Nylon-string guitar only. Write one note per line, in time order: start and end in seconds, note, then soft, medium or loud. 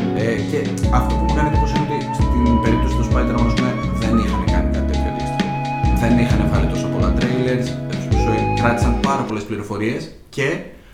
0.00 0.16 B3 medium
0.00 0.16 C#4 loud
0.00 0.17 F#4 medium
2.21 2.33 A3 medium
2.21 2.33 C#4 medium
2.21 2.34 D#4 medium
2.66 2.81 A3 medium
2.66 2.82 C#4 medium
2.66 2.82 D#4 medium
4.03 4.15 A3 medium
4.03 4.15 C#4 medium
4.03 4.16 D#4 medium
5.84 5.96 E3 medium
5.84 5.97 B3 medium
5.84 5.97 D#4 medium
6.30 6.45 E3 medium
6.30 6.45 B3 medium
6.30 6.46 D#4 medium
7.20 7.42 E3 medium
7.20 7.43 B3 medium
7.20 7.43 D#4 medium